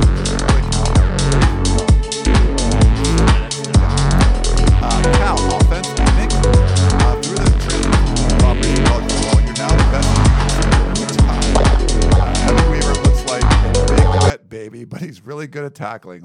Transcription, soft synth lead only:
5.04 B4
5.37 B4
6.43 B4
6.53 B4
7.00 A4
7.13 A4
12.48 B4
13.75 B4
13.88 B4
13.98 A4

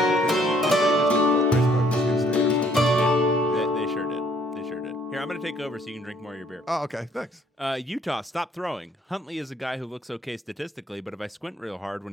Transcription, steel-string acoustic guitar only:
Already playing: A2 F#3 D4 F#4
0.28 A3 D4 F#4
0.70 D3
1.10 A3 D4 F#4
1.52 A2
1.91 A3 D4 F#4
2.33 A3 D4 F#4
2.50 D3
2.62 A3
2.74 D4
2.86 F#4
2.98 A4

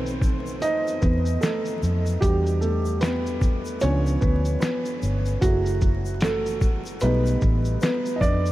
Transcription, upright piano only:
Already playing: D#3 A3 B3 C4 A4 B4 C5
0.62 D#4 D#5
1.01 B3 B4
1.41 A3 A4
2.21 G3 D4 F#4 G4
2.61 A3 A4
3.01 B3 B4
3.81 F3 B3 C#4 D4 C#5
4.21 B3 B4
4.60 B3 B4
5.41 F#3 A3 E4 F#4 G#4
6.22 A3 A4
7.02 G3 A3 B3 D#4 B4
7.82 B3 B4
8.16 D#5
8.21 D4 D5

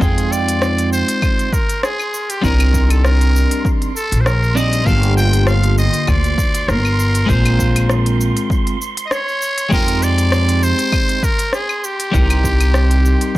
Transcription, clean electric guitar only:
0.00 G#3 C4 D#4 F4 G5
2.42 G3 C4 D4 D#4
2.46 A#4
4.55 G3 C4 D4 D#4 D5
4.84 D3 A#3 F4 G4 A4
7.26 G#3 C4 F4 A#4
9.70 G#3 C4 D#4 G4
12.12 G3 C4 D#4
12.16 A#4

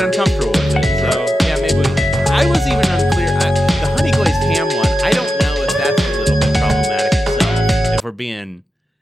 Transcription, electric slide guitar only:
Already playing: C#5
0.76 F#5
0.83 E5
1.97 E5
2.26 G#5
2.55 F#5
3.12 G#5
4.26 A5
5.40 C#5
5.68 D5
6.07 C#5
6.55 F#5
7.41 F#5

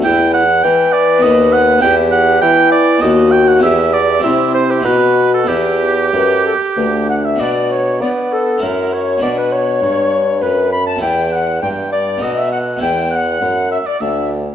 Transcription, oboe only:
0.04 G5
0.34 F#5
0.63 G5
0.93 D5
1.23 D#5
1.53 F#5
1.82 G5
2.12 F#5
2.42 G5
2.72 D5
3.02 D#5
3.31 G5
3.48 F#5
3.63 E5
3.93 D5
4.24 E5
4.54 C5
4.71 G4
4.85 B4
5.34 A4
5.48 G4
7.09 F#5
7.25 E5
7.40 D5
7.71 C#5
8.02 D5
8.32 A4
8.62 A#4
8.93 C#5
9.22 D5
9.37 B4
9.52 C#5
10.42 B4
10.72 B5
10.87 A5
11.02 G5
11.32 F#5
11.62 G5
11.92 D5
12.22 D#5
12.37 E5
12.52 F#5
12.82 G5
13.10 F#5
13.71 E5
13.86 D5
14.01 E5

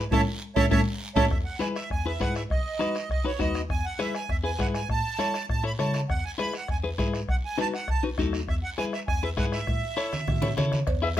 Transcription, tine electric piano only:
0.11 A2
0.56 A2
0.71 A2
1.16 A2
1.31 E2
1.91 E2
2.21 G#2
2.50 B1
3.10 B1
3.40 D#2
3.70 E2
4.29 E2
4.59 G#2
4.89 A2
5.49 A2
5.79 C#3
6.09 E2
6.69 E2
6.98 G#2
7.28 B1
7.88 B1
8.18 D#2
8.48 E2
9.08 E2
9.38 G#2
9.67 A2
10.28 A2
10.57 C#3
10.87 E2

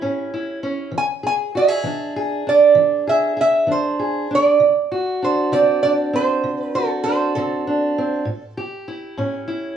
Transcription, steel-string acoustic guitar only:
Already playing: E4 G4
0.01 A2 C#4
0.34 E4
0.63 C#4
0.92 E3
1.23 G#4
1.55 F#4
1.68 G#4
1.84 E3 D4
2.16 G#4
2.47 D4
2.75 E3
3.07 G#4
3.37 G#4
3.67 E3 D4
3.99 G#4
4.31 D4
4.60 D3
4.92 F#4
5.22 D4
5.52 D3 C4
5.85 D4
6.13 C4
6.44 D3
6.75 F#4
7.06 D4
7.37 D3 C4
7.67 D4
7.98 C4
8.25 A2
8.57 G4
8.88 E4
9.18 A2 C#4
9.48 E4

